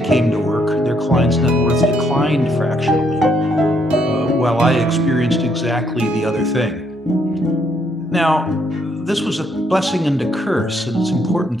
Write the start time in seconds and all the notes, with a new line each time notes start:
Already playing: A1 A2 F#3 A3 F#4 G#4 A4 E5 F#5
0.08 G#1 G#2 G#4 D#5
0.42 D#3
0.77 C4
1.10 E1 E2 G#4 C#5
1.16 E4
1.46 B2 B4
1.70 D#5
1.80 E3 D#5
1.85 G4
1.93 F#5
2.16 D#1 D#2 G4
2.52 A#2
2.87 D#3 A#4 G5
3.20 G#1 G#2 D#4 F#5
3.24 C5
3.51 F#5
3.56 D#3 E5
3.60 G#4
3.90 C4 F#4 D#5
3.96 F#4
4.24 C#2 C#4
4.28 E4 C#5
4.60 G#2 E3
4.93 C#3 E4
5.29 E3 D#4
6.00 G#3 C#4 G#4
6.36 C#2 C#3 G#3
7.06 E3 F#3 C#4 D#4
7.10 D#4
7.42 E3 C#4 D#4
7.46 C#4
8.12 E3 C#4 D#4
8.46 G#2 D#3 C4
9.17 G#3 C4 D#4
9.53 G#3 C4 D#4
9.87 G#5
10.22 C3 G#3 D#4 C#5
10.58 A2
10.94 F#3 D#4
11.12 E3 C#4
11.27 E3 F#3 G#3 C#4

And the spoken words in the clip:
came to work, their clients' net worth declined fractionally, mm. uh, while I experienced exactly the other thing. Mm. Now, this was a blessing and a curse, and it's important